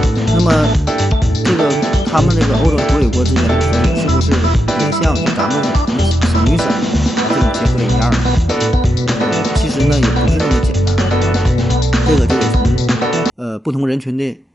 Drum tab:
HH |x-x-o-x-x-x-x-x-|x-xxx-x-x-xxx-x-|x-x-o-x-x-x-x-x-|x-xxx-x-ooooo-x-|
TB |xx-xxx-xxx-xxx-x|xx-xxx-xxx-xxx-x|xx-xxx-xxx-xxx-x|xx-xxx-xxx-xxx-x|
CP |----x-------x---|----x-------x---|----x-------x---|----x-------x---|
SD |-o--oo-o----o--o|-o--oo-o----o--o|-o--oo-o----o--o|-o--oo-ooooooo-o|
BD |o-----o--oo-----|o-----o-oo------|o-----o---o-----|o-----o-------o-|

HH |x-x-o-x-x-x-x-x-|x-xxx-x-x-xxx-x-|x-x-o-x-x-x-x-x-|
TB |xx-xxx-xxx-xxx-x|xx-xxx-xxx-xxx-x|xx-xxx-xxx-xxx-x|
CP |----x-------x---|----x-------x---|----x-------x---|
SD |-o--oo-o----o--o|-o--oo-o----o--o|-o--oo-o----o--o|
BD |o-----o--oo-----|o-----o-oo------|o-----o--oo-----|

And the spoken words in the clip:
那么这个他们这个欧洲的国与国之间这个混血是不是也像就咱们可能省与省啊这种结合一样呢？呃，其实呢也不是这么简单啊，这个就得从呃不同人群的